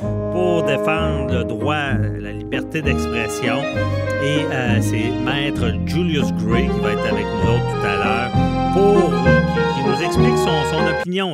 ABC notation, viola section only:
X:1
M:6/8
L:1/8
Q:3/8=65
K:Ab
V:1 name="Viola section"
z2 E z2 E | z2 [E,C] z2 [E,C] | z2 [E,D] z2 [E,C] | z2 [A,C] z2 [A,C] |
z2 [G,C] z2 [A,F] | [K:Abmix] z2 [A,G] z2 [A,G] |]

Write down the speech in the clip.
pour défendre le droit, la liberté d'expression. Et euh, c'est maître Julius Gray qui va être avec nous autres tout à l'heure pour qui, nous explique son opinion.